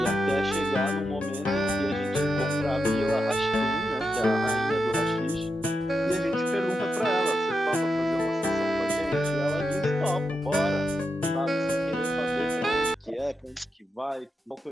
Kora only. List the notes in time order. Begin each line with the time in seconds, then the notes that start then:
Already playing: A2 E3 A4 C#5
0.05 G2 B4
0.29 G4
0.75 G3 B4
1.21 C#5
1.45 G2 G4
1.68 G4
1.92 G4
2.15 D3
2.38 B4
2.85 A2 C#5
3.08 A4
3.53 A3 C#5
4.01 D5
4.24 A2 A4
4.47 A4
4.71 A4
4.94 E3
5.18 C#5
5.64 E3 E4
6.10 C#5
6.33 B3
6.79 E4
7.03 B3
7.50 B4
7.73 E3
8.19 A4
8.43 G2 G4
8.90 E5
9.12 D3
9.60 G4
9.84 D3
10.29 D5
10.52 G2
10.99 C#5
11.23 E3 E4
11.69 C#5
11.93 B3
12.39 E4
12.62 B3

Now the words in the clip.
E até chegar num momento em que a gente encontra a Mila Hash Queen, né? Que é a rainha do hashish, e a gente pergunta para ela: você topa fazer uma sessão com a gente? E ela diz: topo, bora. Sabe, sem querer saber para onde que é, para onde que vai, qual que é